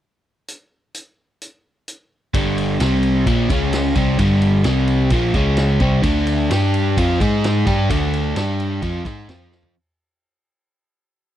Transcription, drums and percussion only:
0.48 closed hi-hat
0.94 closed hi-hat
1.42 closed hi-hat
1.88 closed hi-hat
2.34 kick, ride
2.58 ride
2.80 snare, ride
3.03 ride
3.26 kick, ride
3.50 kick, ride
3.73 snare, ride
3.95 kick, ride
4.19 kick, ride
4.42 ride
4.64 snare, ride
4.88 ride
5.10 kick, ride
5.34 kick, ride
5.57 snare, ride
5.80 kick, ride
6.03 kick, ride
6.27 ride
6.51 snare, ride
6.74 ride
6.97 kick, ride
7.20 kick, ride
7.44 snare, ride
7.67 kick, ride
7.90 kick, ride
8.14 ride
8.36 snare, ride
8.60 ride
8.82 kick, ride
9.05 kick, ride
9.29 snare, ride
9.52 snare
9.63 floor tom

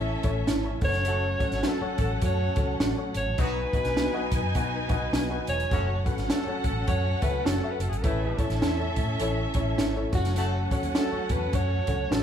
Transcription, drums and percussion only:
0.23 kick, closed hi-hat
0.47 snare, closed hi-hat
0.81 kick, open hi-hat
0.94 snare, closed hi-hat
1.05 closed hi-hat
1.40 kick, closed hi-hat
1.52 snare, closed hi-hat
1.63 snare, closed hi-hat
1.98 kick, closed hi-hat
2.22 kick, closed hi-hat
2.56 kick, closed hi-hat
2.80 snare, closed hi-hat
3.14 closed hi-hat
3.38 kick, closed hi-hat
3.73 kick, closed hi-hat
3.85 snare, closed hi-hat
3.97 snare, closed hi-hat
4.32 kick, closed hi-hat
4.55 kick, closed hi-hat
4.89 kick, closed hi-hat
5.13 snare, closed hi-hat
5.47 closed hi-hat
5.60 closed hi-hat
5.71 kick, closed hi-hat
6.06 kick, closed hi-hat
6.18 snare, closed hi-hat
6.30 snare, closed hi-hat
6.64 kick, closed hi-hat
6.88 kick, closed hi-hat
7.22 kick, closed hi-hat
7.46 snare, closed hi-hat
7.80 closed hi-hat
7.93 closed hi-hat
8.04 kick, closed hi-hat
8.38 kick, closed hi-hat
8.50 snare, closed hi-hat
8.62 snare, closed hi-hat
8.96 kick, closed hi-hat
9.20 closed hi-hat
9.54 kick, closed hi-hat
9.78 snare, closed hi-hat
10.13 kick, closed hi-hat
10.25 snare, closed hi-hat
10.36 closed hi-hat
10.71 kick, closed hi-hat
10.83 closed hi-hat
10.95 snare, closed hi-hat
11.29 kick, closed hi-hat
11.53 kick, closed hi-hat
11.87 kick, closed hi-hat
12.12 snare, closed hi-hat

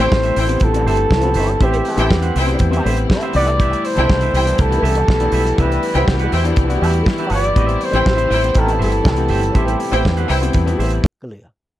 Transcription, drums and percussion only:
0.12 kick, snare
0.23 closed hi-hat
0.36 open hi-hat
0.49 closed hi-hat
0.60 kick, closed hi-hat
0.74 closed hi-hat
0.87 open hi-hat
0.97 closed hi-hat
1.11 kick, snare
1.21 closed hi-hat
1.34 open hi-hat
1.48 closed hi-hat
1.61 kick, closed hi-hat
1.74 closed hi-hat
1.85 open hi-hat
1.98 closed hi-hat
2.11 kick, snare
2.22 closed hi-hat
2.36 open hi-hat
2.49 closed hi-hat
2.59 kick, closed hi-hat
2.73 closed hi-hat
2.86 open hi-hat
2.97 closed hi-hat
3.10 kick, snare
3.21 closed hi-hat
3.33 open hi-hat
3.47 closed hi-hat
3.60 kick, closed hi-hat
3.73 closed hi-hat
3.85 open hi-hat
3.97 closed hi-hat
4.10 kick, snare
4.21 closed hi-hat
4.34 open hi-hat
4.47 closed hi-hat
4.58 kick, closed hi-hat
4.72 closed hi-hat
4.85 open hi-hat
4.95 closed hi-hat
5.08 kick, snare
5.20 closed hi-hat
5.32 open hi-hat
5.47 closed hi-hat
5.58 kick, closed hi-hat
5.72 closed hi-hat
5.83 open hi-hat
5.95 closed hi-hat
6.08 kick, snare
6.19 closed hi-hat
6.32 open hi-hat
6.45 closed hi-hat
6.56 kick, closed hi-hat
6.70 closed hi-hat
6.84 open hi-hat
6.93 closed hi-hat
7.06 kick, snare
7.18 closed hi-hat
7.30 open hi-hat
7.44 closed hi-hat
7.56 kick, closed hi-hat
7.69 closed hi-hat
7.81 open hi-hat
7.93 closed hi-hat
8.06 kick, snare
8.18 closed hi-hat
8.32 open hi-hat
8.44 closed hi-hat
8.55 kick, closed hi-hat
8.68 closed hi-hat
8.82 open hi-hat
8.92 closed hi-hat
9.05 kick, snare
9.16 closed hi-hat
9.28 open hi-hat
9.43 closed hi-hat
9.55 kick, closed hi-hat
9.68 closed hi-hat
9.80 open hi-hat
9.93 closed hi-hat
10.05 kick, snare
10.17 closed hi-hat
10.30 open hi-hat
10.43 closed hi-hat
10.53 kick, closed hi-hat
10.68 closed hi-hat
10.80 open hi-hat
10.91 closed hi-hat

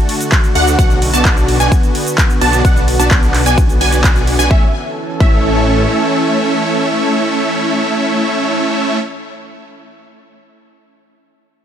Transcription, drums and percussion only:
0.09 open hi-hat, ride
0.21 closed hi-hat, cabasa
0.32 kick, clap, closed hi-hat, ride, cabasa
0.44 closed hi-hat, cabasa
0.55 open hi-hat, ride
0.67 closed hi-hat, cabasa
0.79 kick, closed hi-hat, ride, cabasa
0.90 closed hi-hat, cabasa
1.02 open hi-hat, ride
1.14 closed hi-hat, cabasa
1.25 kick, clap, closed hi-hat, ride, cabasa
1.37 closed hi-hat, cabasa
1.48 open hi-hat, ride
1.60 closed hi-hat, cabasa
1.72 kick, closed hi-hat, ride, cabasa
1.83 closed hi-hat, cabasa
1.95 open hi-hat, ride
2.07 closed hi-hat, cabasa
2.18 kick, clap, closed hi-hat, ride, cabasa
2.30 closed hi-hat, cabasa
2.41 open hi-hat, ride
2.53 closed hi-hat, cabasa
2.65 kick, closed hi-hat, ride, cabasa
2.76 closed hi-hat, cabasa
2.88 open hi-hat, ride
3.00 closed hi-hat, cabasa
3.11 kick, clap, closed hi-hat, ride, cabasa
3.23 closed hi-hat, cabasa
3.34 clap, open hi-hat, ride
3.46 closed hi-hat, cabasa
3.58 kick, closed hi-hat, ride, cabasa
3.69 closed hi-hat, cabasa
3.81 open hi-hat, ride
3.93 closed hi-hat, cabasa
4.04 kick, clap, closed hi-hat, ride, cabasa
4.16 closed hi-hat, cabasa
4.27 open hi-hat, ride
4.39 closed hi-hat, cabasa
4.51 kick
5.20 kick

